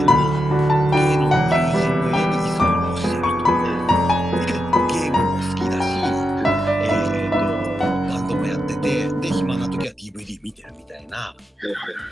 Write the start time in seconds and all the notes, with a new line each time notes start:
Already playing: B0 B1 D3 D4 F#4 B4
0.08 D1 D2 B5
0.50 D3 D4 F#4
0.70 A5
0.92 D3 D4 F#4 G5
1.31 E1 E2 F#5
1.52 E5
1.73 G3 B3 G4
2.13 G3 B3 G4 G5
2.60 F1 F2 D6
3.04 F3 B3 G#4
3.23 C#6
3.45 F3 B3 G#4 B5
3.89 F1 F2 A#5
4.10 G#5
4.32 B3 G#4
4.73 F3 B3 G#4 B5
5.14 F#1 F#2 A#5
5.60 C#3 C#4 F#4
5.80 G5
6.03 C#3 C#4 F#4 F#5
6.45 G1 G2 E5
6.67 D5
6.89 E3 B3 B4 E5
7.32 E3 B3 B4 E5
7.81 F#1 F#2 F#5
8.32 D3 B3 B4
8.83 D3 B3 B4
9.30 F#1 F#2
9.78 C#3 C#4 A#4